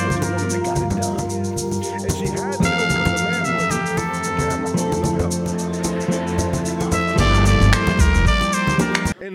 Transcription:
Already playing: G2 F3 G3 A#3 D4 F4 G4 A#4 C5
0.10 high conga, shaker
0.18 C5
0.22 A#4, muted conga, shaker
0.38 shaker
0.50 shaker
0.65 shaker
0.76 G4, muted conga, high conga, shaker
0.90 low conga, shaker
1.02 shaker
1.18 muted conga, shaker
1.30 shaker
1.44 shaker
1.56 high conga, shaker
1.71 muted conga, shaker
1.83 shaker
1.99 shaker
2.09 muted conga, low conga, shaker
2.25 high conga, shaker
2.37 shaker
2.52 shaker
2.60 F2 F3 A3 C4 A4, muted conga, low conga, shaker
2.64 E3 A4 F5
2.79 shaker
2.90 high conga, shaker
3.05 muted conga, low conga, shaker
3.17 shaker
3.33 shaker
3.45 E5, shaker
3.58 muted conga, shaker
3.70 G4, high conga, shaker
3.86 shaker
3.97 A4, muted conga, shaker
4.14 shaker
4.24 shaker
4.39 high conga, shaker
4.50 muted conga, shaker
4.66 shaker
4.74 F3 A3 C4 E4 C5, shaker
4.79 D4 A4
4.92 muted conga, shaker
5.04 high conga, shaker
5.19 low conga, shaker
5.31 shaker
5.46 muted conga, shaker
5.59 shaker
5.74 shaker
5.84 muted conga, high conga, shaker
6.00 shaker
6.08 F3 A3 C4 A4, shaker
6.13 E4 A4
6.27 shaker
6.38 muted conga, low conga, shaker
6.53 high conga, shaker
6.65 shaker
6.80 muted conga, shaker
6.92 E5, low conga, shaker
7.08 shaker
7.16 G1 F3 G3 A#3 G4 A#4 G5 D6, kick, crash, high conga, shaker
7.20 D4 G4 D5
7.34 shaker
7.45 D5, muted conga, shaker
7.61 G1, shaker
7.73 C5, finger snap, shaker
7.87 muted conga, low conga, shaker
7.99 D2 A#4, kick, high conga, shaker
8.14 F1, shaker
8.26 D5, kick, shaker
8.41 muted conga, shaker
8.53 C5, shaker
8.67 high conga, shaker
8.78 F3 G3 A#3 D4 G4 A#4, muted conga, shaker
8.95 finger snap, shaker
9.05 low conga, shaker

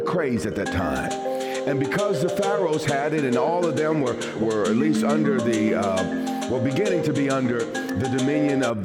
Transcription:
Already playing: A#4
0.07 D#3
0.21 G4
0.37 D#4
0.52 C5
0.66 C4 G5, maracas
0.81 C4
0.95 G5, maracas
1.10 G4 D#5, maracas
1.25 C5
1.40 G4, maracas
1.54 C5 G5, maracas
1.69 G4
1.84 G4 A5, maracas
1.98 D5, maracas
2.14 C5
2.28 D5 F5, maracas
2.42 D#3 A#4, maracas
2.58 D#3
2.72 A#4, maracas
2.88 A#3 G4, maracas
3.03 D#4
3.17 A#3, maracas
3.32 D#4 A#4, maracas
3.47 A#3
3.62 A#3 C5, maracas
3.77 F4, maracas
3.91 D#4
4.06 F4 A4, maracas
4.21 D3, maracas
4.35 D3
4.50 A4, maracas
4.65 A3 F4, maracas
4.80 D4
4.94 A3, maracas
5.09 D4 C5, maracas
5.24 F3
5.38 F3 D5, maracas
5.53 G4, maracas
5.68 F4
5.82 G4 A#4, maracas
5.97 C4 G5, maracas
6.12 C4
6.27 G5, maracas
6.42 G4 D#5, maracas
6.56 C5
6.71 G4, maracas
6.85 A#4 C5, maracas
7.00 D#3
7.15 D#3 C5, maracas
7.30 maracas
7.45 D#4
7.59 F4 A4, maracas
7.75 C4 G5, maracas
7.89 C4
8.04 G5, maracas
8.18 G4 D#5, maracas
8.34 C5
8.48 G4, maracas
8.62 C5 G5, maracas

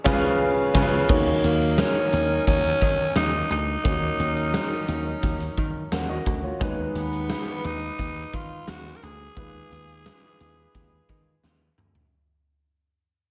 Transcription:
0.04 C#2 C#3 C#4 F4 G#4 B4, kick, snare, crash
0.13 F5
0.74 C#2 C#3 C#4 F4 G#4 B4, kick, snare, crash
0.83 F5
1.08 D#2 D#3 F#3 A#3 D#4 F#4 A#4 C#5, kick, crash
1.44 D#2 A#3, closed hi-hat
1.61 closed hi-hat
1.78 C#4, snare, closed hi-hat, tambourine
2.13 D#2, closed hi-hat
2.47 D#2 C#4, kick, closed hi-hat
2.64 closed hi-hat
2.81 D#3, kick, closed hi-hat
3.16 D#2 D#4, snare, closed hi-hat, tambourine
3.50 D2 D#4, closed hi-hat
3.84 D#2 D#3 F#3 A#3 C#4 F#4 A#4 C#5, kick, closed hi-hat
4.19 D#2, closed hi-hat
4.36 closed hi-hat
4.54 snare, closed hi-hat, tambourine
4.88 D#2, closed hi-hat
5.23 D#2, kick, closed hi-hat
5.40 closed hi-hat
5.57 D#3, kick, closed hi-hat
5.92 D#2 A#4 F#5, snare, closed hi-hat, tambourine
6.09 F#4 D#5
6.26 D2, kick, closed hi-hat
6.44 F4 C#5
6.60 D#2 D#3 G#3 B3 D#4 B4, kick, closed hi-hat
6.95 D#2 B3, closed hi-hat
7.13 closed hi-hat
7.29 snare, closed hi-hat, tambourine
7.64 D#2 D#4, closed hi-hat
7.99 D#2, kick, closed hi-hat
8.16 closed hi-hat
8.33 D#3 F4, kick, closed hi-hat
8.68 D#2 F#4, snare, closed hi-hat, tambourine
8.96 A#4
9.02 D2 G#4, closed hi-hat
9.36 D#2 D#3 G#3 B3 F4 B4, kick, closed hi-hat
9.71 D#2, closed hi-hat
9.88 closed hi-hat
10.06 snare, closed hi-hat, tambourine
10.40 D#2, closed hi-hat
10.75 D#2, kick, closed hi-hat
11.09 D#3, kick, closed hi-hat
11.44 D#2, snare
11.78 D2, mid tom
11.95 floor tom

